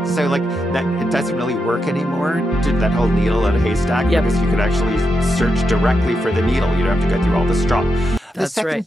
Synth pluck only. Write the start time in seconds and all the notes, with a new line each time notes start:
0.10 F3
0.25 F4
0.40 A#3
0.55 F2
0.70 F3
0.85 F3
1.01 A3
1.16 F3
1.31 F3
1.46 F3
1.61 A3
1.76 C4
1.92 F3
2.07 C4
2.22 C4
2.37 A#3
2.52 F3
2.67 A3
2.83 F3
2.98 F3
3.13 F3
3.28 F4
3.43 A3
3.58 F2
3.73 F3
3.89 F3
4.04 A3
4.19 F3
4.34 F3
4.49 F3
4.64 F4
4.79 A3
4.95 F2
5.10 F3
5.25 F3
5.40 A3
5.55 F3
5.70 F3
5.85 F3
6.01 F4
6.16 A3
6.31 F2
6.46 F3
6.61 F3
6.77 A3
6.92 F3
7.07 F3
7.22 F3
7.37 F4
7.52 A3
7.67 F2
7.83 F3
7.98 F3
8.13 A3